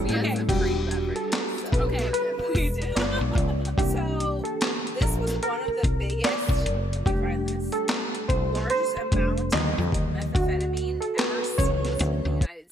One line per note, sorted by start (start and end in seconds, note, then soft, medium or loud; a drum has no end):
0.00 0.44 G3 medium
0.00 0.44 A#3 medium
0.00 0.45 C#4 medium
0.00 0.45 E4 medium
0.00 0.46 A4 medium
0.09 0.46 A2 medium
0.09 closed hi-hat medium
0.36 closed hi-hat soft
0.49 1.11 E1 medium
0.49 1.07 G3 medium
0.49 1.07 D4 soft
0.49 1.08 F#4 medium
0.49 1.17 G4 medium
0.49 kick loud
0.49 closed hi-hat medium
0.49 crash medium
0.91 closed hi-hat medium
1.16 1.74 A4 medium
1.16 closed hi-hat soft
1.32 snare loud
1.32 clap medium
1.32 closed hi-hat medium
1.58 closed hi-hat soft
1.72 2.10 B1 medium
1.72 2.12 B4 medium
1.72 kick medium
1.72 closed hi-hat medium
1.99 snare soft
1.99 closed hi-hat soft
2.13 2.98 B4 medium
2.13 closed hi-hat medium
2.39 muted fretless electric bass stroke medium
2.55 2.92 E1 medium
2.55 kick loud
2.55 closed hi-hat medium
2.82 closed hi-hat soft
2.95 3.19 G1 medium
2.95 3.74 G#3 medium
2.95 3.74 B3 medium
2.95 3.74 F4 medium
2.95 3.58 D5 medium
2.95 snare loud
2.95 clap medium
2.95 closed hi-hat medium
3.21 3.35 B1 medium
3.35 3.74 C#2 loud
3.35 kick medium
3.35 closed hi-hat medium
3.65 closed hi-hat soft
3.78 4.40 C2 loud
3.78 4.36 E3 medium
3.78 4.36 A#3 medium
3.78 4.36 D4 medium
3.78 4.46 G4 medium
3.78 kick loud
3.78 closed hi-hat medium
4.20 closed hi-hat medium
4.44 5.02 A4 medium
4.44 closed hi-hat soft
4.61 snare loud
4.61 clap medium
4.61 closed hi-hat medium
4.87 closed hi-hat soft
5.01 5.39 A#1 loud
5.01 5.42 A#4 medium
5.01 kick medium
5.01 closed hi-hat medium
5.27 snare soft
5.27 closed hi-hat medium
5.43 6.20 A#4 medium
5.43 closed hi-hat medium
5.68 muted fretless electric bass stroke medium
5.83 6.21 C2 medium
5.83 kick medium
5.83 closed hi-hat medium
6.10 closed hi-hat soft
6.24 6.87 D5 loud
6.24 snare loud
6.24 clap loud
6.24 closed hi-hat loud
6.49 6.64 C2 medium
6.49 kick loud
6.66 7.03 F#1 loud
6.66 closed hi-hat medium
6.93 closed hi-hat soft
7.06 7.69 F1 medium
7.06 9.11 G3 medium
7.06 9.12 A3 medium
7.06 9.12 D4 medium
7.06 7.74 G4 loud
7.06 kick loud
7.06 closed hi-hat loud
7.48 closed hi-hat medium
7.72 8.31 A4 loud
7.72 closed hi-hat soft
7.88 snare loud
7.88 clap loud
7.88 closed hi-hat medium
8.15 closed hi-hat soft
8.29 8.67 C2 loud
8.29 8.67 C5 medium
8.29 kick loud
8.29 closed hi-hat medium
8.55 snare soft
8.55 closed hi-hat soft
8.70 9.55 C5 loud
8.70 closed hi-hat medium
8.97 muted fretless electric bass stroke medium
9.12 9.50 F1 loud
9.12 9.49 G3 medium
9.12 9.49 A3 soft
9.12 9.49 D4 medium
9.12 kick medium
9.12 closed hi-hat medium
9.38 closed hi-hat soft
9.52 9.76 D#2 medium
9.52 10.12 D3 medium
9.52 10.11 F3 medium
9.52 10.12 G3 medium
9.52 10.15 D#5 loud
9.52 snare loud
9.52 clap loud
9.52 closed hi-hat medium
9.78 9.93 F2 loud
9.92 10.31 D#2 loud
9.92 kick medium
9.92 closed hi-hat medium
10.22 closed hi-hat soft
10.35 10.97 D2 loud
10.35 10.97 F#4 loud
10.35 kick loud
10.35 closed hi-hat medium
10.61 closed hi-hat soft
10.77 closed hi-hat medium
11.01 11.17 A4 medium
11.01 closed hi-hat soft
11.17 11.55 B4 medium
11.17 snare loud
11.17 clap loud
11.17 closed hi-hat medium
11.44 closed hi-hat soft
11.58 11.96 C#2 medium
11.58 12.16 E3 medium
11.58 12.17 F#3 soft
11.58 12.17 C#4 medium
11.58 12.47 C#5 loud
11.58 kick loud
11.58 closed hi-hat medium
11.85 snare soft
11.85 closed hi-hat soft
11.99 12.23 D2 loud
11.99 closed hi-hat medium
12.25 12.39 D2 medium
12.41 kick medium
12.41 closed hi-hat medium